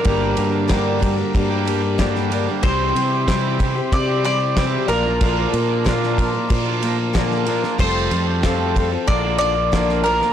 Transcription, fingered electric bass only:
X:1
M:4/4
L:1/8
Q:1/4=93
K:Bblyd
V:1 name="Fingered electric bass" clef=bass
G,,, G,,3 G,,4 | C,, C,3 C,3 B,,,- | B,,, B,,3 B,,4 | F,,, F,,3 B,,,4 |]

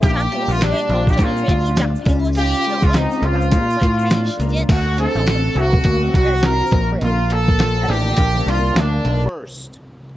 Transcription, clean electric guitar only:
X:1
M:4/4
L:1/16
Q:"Swing 16ths" 1/4=103
K:Bb
V:1 name="Clean electric guitar"
[B,,F]2 G,2 D2 F2 D2 F2 D2 _D,2 | [_D,F]2 _A,2 C2 F2 z2 F2 =D2 B,2 | D,2 C4 ^F2 B, C F2 C2 B,,2 | B,,2 B,2 F,2 D2 B,2 D2 B,2 D2 |]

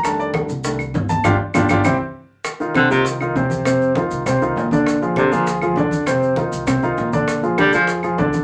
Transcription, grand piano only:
X:1
M:4/4
L:1/8
Q:1/4=199
K:Bb
V:1 name="Grand piano"
a d z4 z a | [DFG] z [DFG] [DFG] [C=EG] z3 | z [E,EF] [C,Cc] [E,EF]2 [E,EF] [C,Cc]2 | [C,Cc]2 [E,EF]2 [C,Cc] [E,EF]2 [D,Dd]- |
[D,Dd] [F,F_A] [D,Dd] [F,FA]2 [F,FA] [D,Dd]2 | [C,Cc]2 [E,EF]2 [C,Cc] [E,EF]2 [D,Dd]- | [D,Dd] [F,F_A] [D,Dd] [F,FA]2 [F,FA] [D,Dd]2 |]
V:2 name="Grand piano" clef=bass
[E,G,A,D]3 z [E,G,A,D] z3 | z8 | z8 | z8 |
z8 | z8 | z8 |]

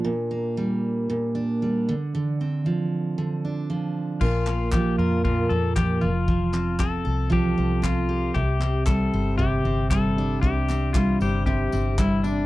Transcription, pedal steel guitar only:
X:1
M:4/4
L:1/8
Q:"Swing 16ths" 1/4=116
K:Cmix
V:1 name="Pedal steel guitar"
z8 | z8 | F2 G F F A G F- | F2 A2 G2 F2 |
G2 A2 G2 A2 | G2 F G G2 E D |]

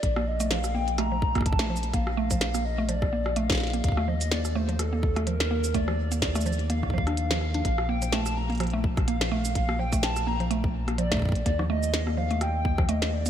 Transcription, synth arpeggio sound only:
X:1
M:4/4
L:1/16
Q:"Swing 16ths" 1/4=126
K:Bb
V:1 name="Synth arpeggio sound"
z B, z A, F, z B, z A, F, z B, z A, F, z | B, z A, F, z B, z A, F, z B, z A, F, z B, | z A, F, z B, z A, F, z B, z A, F, z B, z | A, F, z B, z A, F, z B, z F, D z F, z D |
z2 B, F, A, z2 B, F, A, z2 B, F, A, z | z B, F, A, z2 B, F, A, z2 B, F, A, z2 | B, F, A, z2 B, F, A, z2 B, F, A, z2 B, |]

